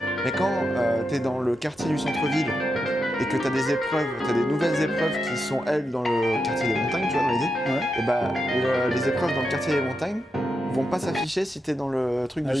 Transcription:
Already playing: grand piano G2 D3 G3 C4 F4 A#4
0.07 lead electric guitar F4
0.18 lead electric guitar A#4
0.33 grand piano G2 D3 G3 C4 F4 A#4, lead electric guitar D5
0.46 lead electric guitar C5
0.60 grand piano G2 D3 G3 C4 F4 G4
1.79 grand piano G#2 D3 G3 C4 F4 A#4
2.08 lead electric guitar G5
2.16 lead electric guitar G#5
2.26 lead electric guitar G5
2.33 lead electric guitar F5
2.47 grand piano G#2 D3 G3 C4 F4 A#4, lead electric guitar D5
2.60 lead electric guitar C5
2.74 grand piano G#2 D3 G3 C4 F4 C5, lead electric guitar A#4
2.86 lead electric guitar C5
3.02 lead electric guitar B4
3.14 lead electric guitar A#4
3.28 lead electric guitar D#4
3.40 lead electric guitar G4
3.56 lead electric guitar A#4
3.68 lead electric guitar C5
3.82 lead electric guitar A#4
3.92 lead electric guitar G#4
4.10 lead electric guitar G4
4.20 grand piano D#3 G#3 C#4 F#4 A#4, lead electric guitar G#4
4.61 grand piano D#3 G#3 C#4 F#4 A#4, lead electric guitar C5
4.74 lead electric guitar C#5
4.87 grand piano D#3 G#3 C#4 F#4 C5, lead electric guitar C5
4.98 lead electric guitar D#5
5.14 lead electric guitar E5
5.27 lead electric guitar F5
6.06 lead electric guitar A#5
6.23 lead electric guitar G5
6.34 grand piano D3 G3 C4 F4 A#4, lead electric guitar G#5
6.48 lead electric guitar C5
6.61 lead electric guitar F5
6.74 grand piano D3 G3 C4 F4 G4, lead electric guitar G#5
6.89 lead electric guitar G5
7.01 grand piano D3 G3 C4 F4 G4, lead electric guitar G#5
7.14 lead electric guitar A5
7.29 lead electric guitar A#5
7.41 lead electric guitar G#5
7.55 lead electric guitar C5
7.66 lead electric guitar F5
7.82 lead electric guitar G#5
7.93 lead electric guitar G5
8.21 grand piano G2 D3 G3 C4 F4 A#4
8.36 lead electric guitar F5
8.48 lead electric guitar D#5
8.65 lead electric guitar G4
8.74 lead electric guitar A#4
8.87 grand piano G2 D3 G3 C4 F4 G4, lead electric guitar D5
9.03 lead electric guitar C5
9.14 grand piano G2 D3 G3 C4 F4 A#4, lead electric guitar D5
9.29 lead electric guitar D#5
9.45 lead electric guitar C#5
9.56 lead electric guitar D5
9.71 lead electric guitar A#4
10.34 grand piano G#2 D3 G3 C4 F4 A#4
11.02 grand piano G#2 D3 G3 C4 F4 G4
11.16 lead electric guitar G#5

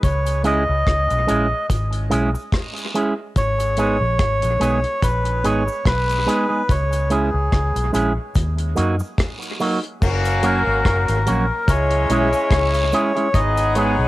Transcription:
0.03 fingered electric bass C#2, melodica C#5, kick, closed hi-hat, cabasa
0.26 closed hi-hat, cabasa
0.43 clean electric guitar G#3 C#4 E4 G#4, melodica D#5, closed hi-hat, cabasa
0.69 fingered electric bass C#2
0.87 fingered electric bass C#2, kick, cross-stick, closed hi-hat
1.10 fingered electric bass B1, closed hi-hat, cabasa
1.27 fingered electric bass A#1, clean electric guitar G#3 C#4 E4 G#4, closed hi-hat, cabasa
1.70 fingered electric bass G#1, kick, closed hi-hat, cabasa
1.93 closed hi-hat
2.10 fingered electric bass B1, clean electric guitar G#3 C#4 E4 G#4, closed hi-hat, cabasa
2.35 muted clean electric guitar stroke, cabasa
2.52 kick, cross-stick, closed hi-hat, long guiro
2.76 closed hi-hat, cabasa
2.94 clean electric guitar G#3 C#4 E4 G#4, closed hi-hat, cabasa
3.36 fingered electric bass G#1, melodica C#5, kick, closed hi-hat, cabasa
3.60 closed hi-hat, cabasa
3.77 clean electric guitar G#3 B3 D#4 G#4, closed hi-hat, cabasa
4.01 fingered electric bass A#1
4.19 fingered electric bass G#1, kick, cross-stick, closed hi-hat
4.42 fingered electric bass A#1, closed hi-hat, cabasa
4.60 fingered electric bass B1, clean electric guitar G#3 B3 D#4 G#4, closed hi-hat, cabasa
4.84 closed hi-hat
5.02 fingered electric bass A#1, melodica B4, kick, closed hi-hat, cabasa
5.25 closed hi-hat
5.44 fingered electric bass G#1, clean electric guitar G#3 B3 D#4 G#4, melodica C#5, closed hi-hat, cabasa
5.67 muted clean electric guitar stroke, cabasa
5.85 fingered electric bass B1, melodica B4, kick, cross-stick, closed hi-hat, long guiro
6.09 closed hi-hat, cabasa
6.27 clean electric guitar G#3 B3 D#4 G#4, closed hi-hat, cabasa
6.49 clean electric guitar G#3 B3 D#4 G#4
6.69 fingered electric bass C#2, melodica C#5, kick, closed hi-hat, cabasa
6.92 closed hi-hat, cabasa
7.10 clean electric guitar G#3 C#4 E4 G#4, melodica G#4, closed hi-hat, cabasa
7.34 fingered electric bass C#2
7.52 fingered electric bass C#2, kick, cross-stick, closed hi-hat
7.76 fingered electric bass B1, closed hi-hat, cabasa
7.93 fingered electric bass A#1, clean electric guitar G#3 C#4 E4 G#4, closed hi-hat, cabasa
8.35 fingered electric bass D#2, kick, closed hi-hat, cabasa
8.58 closed hi-hat
8.75 fingered electric bass F#2, clean electric guitar F#3 A#3 D#4 F#4, closed hi-hat, cabasa
8.99 muted clean electric guitar stroke, cabasa
9.18 kick, cross-stick, closed hi-hat, long guiro
9.42 closed hi-hat, cabasa
9.60 clean electric guitar F#3 A#3 D#4 F#4, open hi-hat, cabasa
9.84 closed hi-hat
10.02 fingered electric bass F#1, horn section A#3 C#4 F#4, kick, crash, cabasa
10.25 closed hi-hat, cabasa
10.43 clean electric guitar F#3 A#3 C#4 F#4, melodica A#4, closed hi-hat, cabasa
10.67 fingered electric bass G#1
10.85 fingered electric bass F#1, melodica A#4, kick, cross-stick, closed hi-hat
11.08 fingered electric bass G#1, closed hi-hat, cabasa
11.26 fingered electric bass A#1, clean electric guitar F#3 A#3 C#4 F#4, closed hi-hat, cabasa
11.67 fingered electric bass C#2, horn section G#3 C#4 E4, melodica C#5, kick, closed hi-hat, cabasa
11.91 closed hi-hat
12.10 fingered electric bass B1, clean electric guitar G#3 C#4 E4 G#4, closed hi-hat, cabasa
12.33 muted clean electric guitar stroke, closed hi-hat, cabasa
12.51 fingered electric bass C#2, kick, cross-stick, closed hi-hat, long guiro
12.74 closed hi-hat, cabasa
12.92 clean electric guitar G#3 C#4 E4 G#4, closed hi-hat, cabasa
13.15 clean electric guitar G#3 C#4 E4 G#4, closed hi-hat
13.34 fingered electric bass G#1, horn section B3 D#4 G#4, melodica D#5, kick, closed hi-hat, cabasa
13.57 closed hi-hat, cabasa
13.75 clean electric guitar G#3 B3 D#4 G#4, melodica C#5, closed hi-hat, cabasa
13.99 fingered electric bass B1

